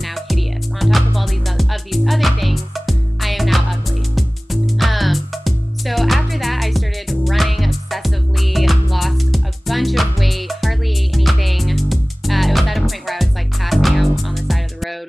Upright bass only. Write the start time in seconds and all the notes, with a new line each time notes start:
0.30 A1
0.81 A1
1.27 A1
1.92 A1
2.42 G1
2.88 A1
3.39 A1
3.85 A1
4.50 A1
5.01 G1
5.46 A1
5.97 A1
6.43 C2
7.08 C2
7.58 G1
8.05 C2
8.55 C2
9.02 C2
9.66 C2
10.17 G1
10.63 C2
11.13 C2
11.59 G1
12.24 G1
12.75 F1
13.21 G1
13.72 G1
14.18 G1